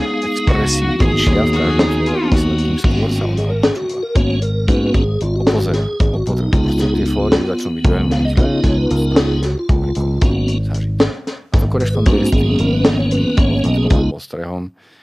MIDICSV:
0, 0, Header, 1, 6, 480
1, 0, Start_track
1, 0, Tempo, 527241
1, 909, Time_signature, 7, 3, 24, 8
1, 12855, End_track
2, 0, Start_track
2, 0, Title_t, "Lead electric guitar"
2, 0, Program_c, 0, 29
2, 0, Note_on_c, 0, 68, 90
2, 445, Note_on_c, 0, 66, 83
2, 448, Note_off_c, 0, 68, 0
2, 924, Note_on_c, 0, 68, 77
2, 931, Note_off_c, 0, 66, 0
2, 2080, Note_off_c, 0, 68, 0
2, 12855, End_track
3, 0, Start_track
3, 0, Title_t, "Fiddle"
3, 0, Program_c, 1, 110
3, 1391, Note_on_c, 1, 66, 95
3, 1633, Note_on_c, 1, 63, 83
3, 1647, Note_off_c, 1, 66, 0
3, 1884, Note_on_c, 1, 65, 86
3, 1897, Note_off_c, 1, 63, 0
3, 2128, Note_on_c, 1, 66, 78
3, 2141, Note_off_c, 1, 65, 0
3, 2598, Note_off_c, 1, 66, 0
3, 12855, End_track
4, 0, Start_track
4, 0, Title_t, "Tonewheel organ"
4, 0, Program_c, 2, 16
4, 0, Note_on_c, 2, 56, 58
4, 0, Note_on_c, 2, 59, 50
4, 0, Note_on_c, 2, 63, 56
4, 0, Note_on_c, 2, 77, 61
4, 877, Note_off_c, 2, 56, 0
4, 877, Note_off_c, 2, 59, 0
4, 877, Note_off_c, 2, 63, 0
4, 877, Note_off_c, 2, 77, 0
4, 900, Note_on_c, 2, 66, 65
4, 901, Note_on_c, 2, 58, 55
4, 902, Note_on_c, 2, 59, 55
4, 902, Note_on_c, 2, 63, 52
4, 2550, Note_off_c, 2, 58, 0
4, 2550, Note_off_c, 2, 66, 0
4, 2551, Note_off_c, 2, 59, 0
4, 2551, Note_off_c, 2, 63, 0
4, 2585, Note_on_c, 2, 58, 49
4, 2586, Note_on_c, 2, 59, 42
4, 2596, Note_on_c, 2, 66, 55
4, 2598, Note_on_c, 2, 61, 46
4, 2826, Note_off_c, 2, 66, 0
4, 2837, Note_on_c, 2, 66, 80
4, 2906, Note_off_c, 2, 58, 0
4, 2906, Note_off_c, 2, 59, 0
4, 2912, Note_off_c, 2, 61, 0
4, 2948, Note_on_c, 2, 65, 79
4, 2956, Note_off_c, 2, 66, 0
4, 3070, Note_on_c, 2, 68, 78
4, 3072, Note_off_c, 2, 65, 0
4, 3185, Note_on_c, 2, 70, 79
4, 3192, Note_off_c, 2, 68, 0
4, 3303, Note_on_c, 2, 68, 80
4, 3310, Note_off_c, 2, 70, 0
4, 3425, Note_on_c, 2, 66, 79
4, 3429, Note_off_c, 2, 68, 0
4, 3665, Note_on_c, 2, 70, 81
4, 3673, Note_off_c, 2, 66, 0
4, 3778, Note_on_c, 2, 58, 43
4, 3784, Note_on_c, 2, 59, 40
4, 3787, Note_on_c, 2, 73, 87
4, 3788, Note_on_c, 2, 61, 37
4, 3790, Note_off_c, 2, 70, 0
4, 3790, Note_on_c, 2, 66, 47
4, 3998, Note_off_c, 2, 58, 0
4, 4001, Note_off_c, 2, 59, 0
4, 4003, Note_off_c, 2, 61, 0
4, 4005, Note_off_c, 2, 66, 0
4, 4021, Note_on_c, 2, 70, 82
4, 4034, Note_off_c, 2, 73, 0
4, 4256, Note_on_c, 2, 58, 52
4, 4262, Note_on_c, 2, 59, 46
4, 4262, Note_on_c, 2, 71, 94
4, 4263, Note_on_c, 2, 61, 47
4, 4268, Note_on_c, 2, 66, 58
4, 4271, Note_off_c, 2, 70, 0
4, 4487, Note_off_c, 2, 71, 0
4, 4501, Note_on_c, 2, 68, 87
4, 4580, Note_off_c, 2, 58, 0
4, 4583, Note_off_c, 2, 59, 0
4, 4584, Note_off_c, 2, 61, 0
4, 4586, Note_off_c, 2, 66, 0
4, 4750, Note_off_c, 2, 68, 0
4, 4760, Note_on_c, 2, 65, 76
4, 4875, Note_on_c, 2, 66, 84
4, 4876, Note_off_c, 2, 65, 0
4, 5228, Note_on_c, 2, 68, 87
4, 5241, Note_off_c, 2, 66, 0
4, 5585, Note_on_c, 2, 66, 79
4, 5597, Note_off_c, 2, 68, 0
4, 5829, Note_on_c, 2, 63, 66
4, 5832, Note_off_c, 2, 66, 0
4, 5934, Note_off_c, 2, 63, 0
4, 5944, Note_on_c, 2, 59, 49
4, 5945, Note_on_c, 2, 63, 50
4, 5950, Note_on_c, 2, 65, 58
4, 6068, Note_off_c, 2, 65, 0
4, 6079, Note_on_c, 2, 65, 70
4, 6195, Note_off_c, 2, 65, 0
4, 6200, Note_on_c, 2, 68, 78
4, 6311, Note_on_c, 2, 65, 76
4, 6316, Note_off_c, 2, 68, 0
4, 6416, Note_off_c, 2, 63, 0
4, 6427, Note_on_c, 2, 63, 71
4, 6431, Note_off_c, 2, 65, 0
4, 6537, Note_off_c, 2, 63, 0
4, 6552, Note_on_c, 2, 65, 74
4, 6995, Note_off_c, 2, 65, 0
4, 7393, Note_on_c, 2, 77, 86
4, 7500, Note_off_c, 2, 77, 0
4, 7512, Note_on_c, 2, 75, 109
4, 7587, Note_off_c, 2, 59, 0
4, 7619, Note_on_c, 2, 59, 55
4, 7631, Note_on_c, 2, 63, 48
4, 7634, Note_on_c, 2, 65, 57
4, 7863, Note_on_c, 2, 73, 93
4, 7878, Note_off_c, 2, 75, 0
4, 7987, Note_off_c, 2, 73, 0
4, 7992, Note_on_c, 2, 71, 84
4, 8111, Note_off_c, 2, 71, 0
4, 8117, Note_on_c, 2, 70, 81
4, 8344, Note_off_c, 2, 59, 0
4, 8349, Note_off_c, 2, 63, 0
4, 8355, Note_off_c, 2, 65, 0
4, 8355, Note_on_c, 2, 59, 47
4, 8357, Note_off_c, 2, 70, 0
4, 8360, Note_on_c, 2, 63, 43
4, 8365, Note_on_c, 2, 68, 81
4, 8366, Note_on_c, 2, 65, 52
4, 8566, Note_off_c, 2, 59, 0
4, 8569, Note_off_c, 2, 63, 0
4, 8572, Note_off_c, 2, 65, 0
4, 8601, Note_off_c, 2, 68, 0
4, 8606, Note_on_c, 2, 66, 70
4, 8718, Note_off_c, 2, 66, 0
4, 8731, Note_on_c, 2, 65, 70
4, 9313, Note_on_c, 2, 58, 52
4, 9315, Note_on_c, 2, 59, 48
4, 9316, Note_on_c, 2, 61, 46
4, 9318, Note_on_c, 2, 66, 56
4, 9401, Note_off_c, 2, 65, 0
4, 9628, Note_off_c, 2, 58, 0
4, 9629, Note_off_c, 2, 59, 0
4, 9629, Note_off_c, 2, 61, 0
4, 9631, Note_off_c, 2, 66, 0
4, 10761, Note_on_c, 2, 71, 82
4, 10876, Note_off_c, 2, 71, 0
4, 10880, Note_on_c, 2, 68, 77
4, 10984, Note_on_c, 2, 58, 52
4, 10989, Note_on_c, 2, 61, 48
4, 10991, Note_on_c, 2, 59, 47
4, 10996, Note_off_c, 2, 68, 0
4, 10996, Note_on_c, 2, 66, 79
4, 11230, Note_on_c, 2, 68, 81
4, 11243, Note_off_c, 2, 66, 0
4, 11471, Note_on_c, 2, 70, 84
4, 11474, Note_off_c, 2, 68, 0
4, 11589, Note_on_c, 2, 71, 89
4, 11592, Note_off_c, 2, 70, 0
4, 11706, Note_on_c, 2, 75, 100
4, 11710, Note_off_c, 2, 71, 0
4, 11817, Note_off_c, 2, 75, 0
4, 11824, Note_on_c, 2, 73, 97
4, 11944, Note_on_c, 2, 71, 88
4, 11949, Note_off_c, 2, 73, 0
4, 12187, Note_on_c, 2, 73, 87
4, 12192, Note_off_c, 2, 71, 0
4, 12433, Note_on_c, 2, 75, 84
4, 12434, Note_off_c, 2, 73, 0
4, 12540, Note_on_c, 2, 68, 71
4, 12542, Note_off_c, 2, 75, 0
4, 12630, Note_off_c, 2, 58, 0
4, 12632, Note_off_c, 2, 61, 0
4, 12633, Note_off_c, 2, 59, 0
4, 12660, Note_on_c, 2, 59, 54
4, 12662, Note_on_c, 2, 63, 50
4, 12663, Note_on_c, 2, 65, 62
4, 12766, Note_off_c, 2, 68, 0
4, 12855, Note_off_c, 2, 59, 0
4, 12855, Note_off_c, 2, 63, 0
4, 12855, Note_off_c, 2, 65, 0
4, 12855, End_track
5, 0, Start_track
5, 0, Title_t, "Picked electric bass"
5, 0, Program_c, 3, 34
5, 430, Note_on_c, 3, 37, 82
5, 815, Note_off_c, 3, 37, 0
5, 913, Note_on_c, 3, 32, 86
5, 1104, Note_off_c, 3, 32, 0
5, 1152, Note_on_c, 3, 39, 80
5, 1920, Note_off_c, 3, 39, 0
5, 2113, Note_on_c, 3, 39, 84
5, 2496, Note_off_c, 3, 39, 0
5, 2592, Note_on_c, 3, 32, 79
5, 3359, Note_off_c, 3, 32, 0
5, 3785, Note_on_c, 3, 32, 79
5, 4265, Note_on_c, 3, 44, 82
5, 4278, Note_off_c, 3, 32, 0
5, 4458, Note_off_c, 3, 44, 0
5, 4503, Note_on_c, 3, 32, 80
5, 4697, Note_off_c, 3, 32, 0
5, 4749, Note_on_c, 3, 32, 81
5, 5324, Note_off_c, 3, 32, 0
5, 5464, Note_on_c, 3, 32, 84
5, 5657, Note_off_c, 3, 32, 0
5, 5709, Note_on_c, 3, 35, 75
5, 5900, Note_off_c, 3, 35, 0
5, 5945, Note_on_c, 3, 37, 80
5, 6714, Note_off_c, 3, 37, 0
5, 7145, Note_on_c, 3, 37, 81
5, 7630, Note_on_c, 3, 49, 85
5, 7644, Note_off_c, 3, 37, 0
5, 7820, Note_off_c, 3, 49, 0
5, 7865, Note_on_c, 3, 37, 76
5, 8057, Note_off_c, 3, 37, 0
5, 8112, Note_on_c, 3, 37, 83
5, 8686, Note_off_c, 3, 37, 0
5, 8825, Note_on_c, 3, 37, 81
5, 9017, Note_off_c, 3, 37, 0
5, 9073, Note_on_c, 3, 37, 82
5, 9261, Note_off_c, 3, 37, 0
5, 9307, Note_on_c, 3, 32, 89
5, 10075, Note_off_c, 3, 32, 0
5, 10504, Note_on_c, 3, 32, 82
5, 10982, Note_on_c, 3, 44, 95
5, 10996, Note_off_c, 3, 32, 0
5, 11176, Note_off_c, 3, 44, 0
5, 11226, Note_on_c, 3, 32, 80
5, 11418, Note_off_c, 3, 32, 0
5, 11468, Note_on_c, 3, 32, 88
5, 12045, Note_off_c, 3, 32, 0
5, 12182, Note_on_c, 3, 32, 86
5, 12376, Note_off_c, 3, 32, 0
5, 12427, Note_on_c, 3, 35, 80
5, 12619, Note_off_c, 3, 35, 0
5, 12663, Note_on_c, 3, 37, 86
5, 12855, Note_off_c, 3, 37, 0
5, 12855, End_track
6, 0, Start_track
6, 0, Title_t, "Drums"
6, 195, Note_on_c, 9, 42, 57
6, 286, Note_off_c, 9, 42, 0
6, 431, Note_on_c, 9, 36, 101
6, 434, Note_on_c, 9, 42, 76
6, 522, Note_off_c, 9, 36, 0
6, 525, Note_off_c, 9, 42, 0
6, 674, Note_on_c, 9, 42, 58
6, 765, Note_off_c, 9, 42, 0
6, 912, Note_on_c, 9, 36, 98
6, 915, Note_on_c, 9, 42, 76
6, 1003, Note_off_c, 9, 36, 0
6, 1006, Note_off_c, 9, 42, 0
6, 1152, Note_on_c, 9, 36, 67
6, 1153, Note_on_c, 9, 38, 30
6, 1153, Note_on_c, 9, 42, 54
6, 1243, Note_off_c, 9, 36, 0
6, 1244, Note_off_c, 9, 38, 0
6, 1244, Note_off_c, 9, 42, 0
6, 1391, Note_on_c, 9, 42, 54
6, 1482, Note_off_c, 9, 42, 0
6, 1631, Note_on_c, 9, 38, 91
6, 1631, Note_on_c, 9, 42, 75
6, 1722, Note_off_c, 9, 38, 0
6, 1722, Note_off_c, 9, 42, 0
6, 1875, Note_on_c, 9, 42, 57
6, 1966, Note_off_c, 9, 42, 0
6, 2107, Note_on_c, 9, 38, 31
6, 2107, Note_on_c, 9, 42, 71
6, 2109, Note_on_c, 9, 36, 96
6, 2198, Note_off_c, 9, 38, 0
6, 2198, Note_off_c, 9, 42, 0
6, 2200, Note_off_c, 9, 36, 0
6, 2350, Note_on_c, 9, 42, 52
6, 2441, Note_off_c, 9, 42, 0
6, 2587, Note_on_c, 9, 36, 101
6, 2587, Note_on_c, 9, 49, 84
6, 2678, Note_off_c, 9, 36, 0
6, 2678, Note_off_c, 9, 49, 0
6, 2832, Note_on_c, 9, 42, 50
6, 2923, Note_off_c, 9, 42, 0
6, 3070, Note_on_c, 9, 42, 51
6, 3161, Note_off_c, 9, 42, 0
6, 3309, Note_on_c, 9, 38, 92
6, 3309, Note_on_c, 9, 42, 72
6, 3400, Note_off_c, 9, 38, 0
6, 3400, Note_off_c, 9, 42, 0
6, 3543, Note_on_c, 9, 42, 60
6, 3634, Note_off_c, 9, 42, 0
6, 3780, Note_on_c, 9, 42, 82
6, 3784, Note_on_c, 9, 36, 92
6, 3871, Note_off_c, 9, 42, 0
6, 3875, Note_off_c, 9, 36, 0
6, 4021, Note_on_c, 9, 42, 57
6, 4112, Note_off_c, 9, 42, 0
6, 4261, Note_on_c, 9, 42, 79
6, 4262, Note_on_c, 9, 36, 92
6, 4352, Note_off_c, 9, 42, 0
6, 4353, Note_off_c, 9, 36, 0
6, 4497, Note_on_c, 9, 42, 53
6, 4501, Note_on_c, 9, 36, 67
6, 4588, Note_off_c, 9, 42, 0
6, 4592, Note_off_c, 9, 36, 0
6, 4738, Note_on_c, 9, 42, 58
6, 4829, Note_off_c, 9, 42, 0
6, 4977, Note_on_c, 9, 38, 97
6, 4977, Note_on_c, 9, 42, 78
6, 5068, Note_off_c, 9, 38, 0
6, 5068, Note_off_c, 9, 42, 0
6, 5219, Note_on_c, 9, 38, 32
6, 5219, Note_on_c, 9, 42, 60
6, 5310, Note_off_c, 9, 38, 0
6, 5310, Note_off_c, 9, 42, 0
6, 5459, Note_on_c, 9, 42, 78
6, 5463, Note_on_c, 9, 36, 97
6, 5550, Note_off_c, 9, 42, 0
6, 5554, Note_off_c, 9, 36, 0
6, 5702, Note_on_c, 9, 42, 54
6, 5793, Note_off_c, 9, 42, 0
6, 5940, Note_on_c, 9, 42, 76
6, 5942, Note_on_c, 9, 36, 102
6, 6031, Note_off_c, 9, 42, 0
6, 6033, Note_off_c, 9, 36, 0
6, 6182, Note_on_c, 9, 38, 30
6, 6182, Note_on_c, 9, 42, 53
6, 6273, Note_off_c, 9, 38, 0
6, 6273, Note_off_c, 9, 42, 0
6, 6421, Note_on_c, 9, 42, 51
6, 6512, Note_off_c, 9, 42, 0
6, 6663, Note_on_c, 9, 38, 93
6, 6663, Note_on_c, 9, 42, 69
6, 6754, Note_off_c, 9, 38, 0
6, 6754, Note_off_c, 9, 42, 0
6, 6905, Note_on_c, 9, 42, 56
6, 6996, Note_off_c, 9, 42, 0
6, 7141, Note_on_c, 9, 42, 79
6, 7143, Note_on_c, 9, 36, 102
6, 7232, Note_off_c, 9, 42, 0
6, 7234, Note_off_c, 9, 36, 0
6, 7385, Note_on_c, 9, 38, 32
6, 7385, Note_on_c, 9, 42, 54
6, 7476, Note_off_c, 9, 38, 0
6, 7476, Note_off_c, 9, 42, 0
6, 7624, Note_on_c, 9, 36, 100
6, 7625, Note_on_c, 9, 42, 72
6, 7715, Note_off_c, 9, 36, 0
6, 7716, Note_off_c, 9, 42, 0
6, 7864, Note_on_c, 9, 36, 69
6, 7865, Note_on_c, 9, 38, 30
6, 7865, Note_on_c, 9, 42, 54
6, 7955, Note_off_c, 9, 36, 0
6, 7956, Note_off_c, 9, 38, 0
6, 7956, Note_off_c, 9, 42, 0
6, 8106, Note_on_c, 9, 42, 55
6, 8197, Note_off_c, 9, 42, 0
6, 8342, Note_on_c, 9, 38, 95
6, 8342, Note_on_c, 9, 42, 70
6, 8433, Note_off_c, 9, 38, 0
6, 8433, Note_off_c, 9, 42, 0
6, 8581, Note_on_c, 9, 38, 35
6, 8581, Note_on_c, 9, 42, 64
6, 8672, Note_off_c, 9, 38, 0
6, 8672, Note_off_c, 9, 42, 0
6, 8820, Note_on_c, 9, 42, 84
6, 8824, Note_on_c, 9, 36, 102
6, 8911, Note_off_c, 9, 42, 0
6, 8915, Note_off_c, 9, 36, 0
6, 9058, Note_on_c, 9, 42, 60
6, 9149, Note_off_c, 9, 42, 0
6, 9296, Note_on_c, 9, 42, 82
6, 9302, Note_on_c, 9, 36, 97
6, 9387, Note_off_c, 9, 42, 0
6, 9393, Note_off_c, 9, 36, 0
6, 9539, Note_on_c, 9, 42, 55
6, 9630, Note_off_c, 9, 42, 0
6, 9779, Note_on_c, 9, 42, 58
6, 9870, Note_off_c, 9, 42, 0
6, 10014, Note_on_c, 9, 38, 95
6, 10014, Note_on_c, 9, 42, 76
6, 10106, Note_off_c, 9, 38, 0
6, 10106, Note_off_c, 9, 42, 0
6, 10261, Note_on_c, 9, 38, 33
6, 10261, Note_on_c, 9, 42, 60
6, 10352, Note_off_c, 9, 38, 0
6, 10352, Note_off_c, 9, 42, 0
6, 10501, Note_on_c, 9, 38, 34
6, 10501, Note_on_c, 9, 42, 76
6, 10503, Note_on_c, 9, 36, 103
6, 10592, Note_off_c, 9, 38, 0
6, 10592, Note_off_c, 9, 42, 0
6, 10594, Note_off_c, 9, 36, 0
6, 10742, Note_on_c, 9, 42, 55
6, 10833, Note_off_c, 9, 42, 0
6, 10975, Note_on_c, 9, 42, 76
6, 10982, Note_on_c, 9, 36, 105
6, 11066, Note_off_c, 9, 42, 0
6, 11073, Note_off_c, 9, 36, 0
6, 11217, Note_on_c, 9, 42, 54
6, 11221, Note_on_c, 9, 36, 68
6, 11308, Note_off_c, 9, 42, 0
6, 11312, Note_off_c, 9, 36, 0
6, 11456, Note_on_c, 9, 42, 57
6, 11547, Note_off_c, 9, 42, 0
6, 11696, Note_on_c, 9, 38, 97
6, 11696, Note_on_c, 9, 42, 74
6, 11787, Note_off_c, 9, 38, 0
6, 11787, Note_off_c, 9, 42, 0
6, 11934, Note_on_c, 9, 42, 64
6, 12025, Note_off_c, 9, 42, 0
6, 12171, Note_on_c, 9, 42, 83
6, 12178, Note_on_c, 9, 36, 106
6, 12262, Note_off_c, 9, 42, 0
6, 12269, Note_off_c, 9, 36, 0
6, 12414, Note_on_c, 9, 42, 61
6, 12505, Note_off_c, 9, 42, 0
6, 12654, Note_on_c, 9, 42, 83
6, 12660, Note_on_c, 9, 36, 107
6, 12745, Note_off_c, 9, 42, 0
6, 12751, Note_off_c, 9, 36, 0
6, 12855, End_track
0, 0, End_of_file